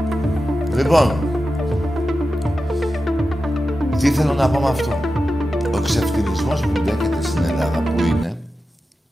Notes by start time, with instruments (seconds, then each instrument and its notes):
Already playing: analog synth bass D2, analog synth pad D3 A3 E4 F4, synth drone D3, analog synth lead A3
0.12 synth arpeggio sound E4
0.24 synth arpeggio sound D4, mid tom
0.36 synth arpeggio sound F4
0.48 synth arpeggio sound D4, analog synth lead F4
0.61 synth arpeggio sound D5
0.73 synth arpeggio sound A4
0.85 synth arpeggio sound A4
0.98 synth arpeggio sound D5, mid tom
1.10 synth arpeggio sound E4
1.22 synth arpeggio sound D4, analog synth lead F4
1.35 synth arpeggio sound F4
1.47 synth arpeggio sound D4
1.59 analog synth lead A4, synth arpeggio sound D5
1.71 synth arpeggio sound A4, mid tom
1.84 synth arpeggio sound D4
1.96 synth arpeggio sound E4, analog synth lead F4
2.08 synth arpeggio sound E4
2.21 synth arpeggio sound D4
2.33 synth arpeggio sound F4
2.45 synth arpeggio sound D4, mid tom
2.58 synth arpeggio sound D5
2.70 analog synth lead F4, synth arpeggio sound A4
2.82 synth arpeggio sound A4
2.94 synth arpeggio sound D5
3.07 analog synth lead E4, synth arpeggio sound E4
3.19 synth arpeggio sound D4, mid tom
3.31 synth arpeggio sound F4
3.43 analog synth lead D4, synth arpeggio sound D4
3.56 synth arpeggio sound D5
3.68 synth arpeggio sound A4
3.80 analog synth lead C4, synth arpeggio sound D4
3.93 synth arpeggio sound E4, mid tom
4.05 synth arpeggio sound E4
4.18 synth arpeggio sound D4
4.30 synth arpeggio sound F4
4.42 analog synth bass D2, analog synth pad G3 A#3 D4 A4, analog synth lead D4, synth arpeggio sound D4, mid tom
4.54 synth arpeggio sound D5
4.67 synth arpeggio sound A#4
4.79 synth arpeggio sound A#4
4.91 synth arpeggio sound D5
5.04 synth arpeggio sound E4
5.16 analog synth lead D4, synth arpeggio sound D4, mid tom
5.28 synth arpeggio sound F4
5.40 synth arpeggio sound D4
5.53 analog synth lead F4, synth arpeggio sound D5
5.65 synth arpeggio sound A#4
5.77 synth arpeggio sound D4
5.89 analog synth lead D4, synth arpeggio sound E4, mid tom
6.02 synth arpeggio sound E4
6.14 synth arpeggio sound D4
6.27 synth arpeggio sound F4
6.39 synth arpeggio sound D4
6.51 synth arpeggio sound D5
6.63 analog synth lead D4, synth arpeggio sound A#4, mid tom
6.76 synth arpeggio sound A#4
6.88 synth arpeggio sound D5
7.00 analog synth lead E4, synth arpeggio sound E4
7.12 synth arpeggio sound D4
7.25 synth arpeggio sound F4
7.37 analog synth lead C4, synth arpeggio sound D4, mid tom
7.49 synth arpeggio sound D5
7.62 synth arpeggio sound A#4
7.74 analog synth lead A#3, synth arpeggio sound D4
7.86 synth arpeggio sound E4
7.99 synth arpeggio sound E4
8.11 synth arpeggio sound D4, mid tom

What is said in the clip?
Λοιπόν, τι θέλω να πω με αυτό; Ο ξεφτυλισμός που δέχεται στην Ελλάδα, που είναι,